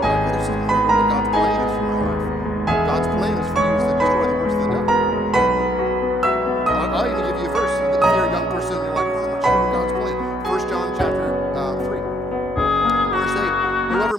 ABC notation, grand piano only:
X:1
M:6/8
L:1/16
Q:3/8=44
K:G#dor
V:1 name="Grand piano"
[Gdg]3 [Bb] [Aa]2 [Gdg]6 | [K:B] [Geg]4 [cc']2 [Bgb]4 [Aa]2 | [Bfb]4 [ee']2 [dd']4 [cc']2 | [dad']4 [cc']2 [Bfb]4 [Gg]2 |
[Fcf]6 z6 |]
V:2 name="Grand piano"
G,,, B, G, B, G, B, D B, G, D,, B, G, | [K:B] [E,,,E,,] B, G, B, G, B, D B, G, B,, B, G, | B,,, B, F B, F B, B,,, C G C G C | A,,, C F C F C B,,, B, F B, F B, |
F,,, B, F, B, F, B, F,,, A, F A, F A, |]